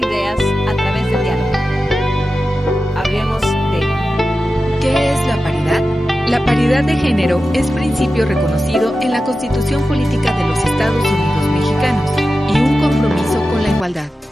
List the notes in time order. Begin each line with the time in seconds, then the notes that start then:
Already playing: G1 C3 F3 G3 A3 E4 F4 A4 E5
0.03 C5
0.38 G1 D3 G3 B3 B4 F#5
0.78 A4
0.94 B1
1.14 G4 B4 F#5
1.52 G1 G4
1.90 G1 F#4 G4 B4
2.66 F#4 G4 B4
2.72 A4
3.04 F#1 D5
3.42 G1 C3 F3 G3 A3 A4 E5
3.81 G4
3.99 A1
4.17 E4 F4 A4
4.56 G1
4.94 F4 A4 E5
5.70 F4 A4 E5
6.09 G4
6.46 D2 D3 F#3 A3 D4 F#4
7.02 E2
7.22 C4 D4 F#4
7.60 D2
7.98 D2 C4 D4 F#4
8.36 D5
8.74 C4 D4 F#4 E5
8.94 F#5
9.12 A5
9.49 G1 G3 G4 D5 F#5 B5
9.89 D4
10.08 A1
10.26 G4 F#5
10.64 G1 D4 B4
11.02 G3 A4
11.40 D4
11.78 F#5
12.16 D4 G4
12.54 D2 D3 F#4 A4 E5 A5
12.92 A3
13.11 E2
13.29 F#4
13.67 D2 A3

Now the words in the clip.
ideas a través del diálogo. Hablemos de... ¿Qué es la paridad? La paridad de género es principio reconocido en la Constitución Política de los Estados Unidos Mexicanos y un compromiso con la igualdad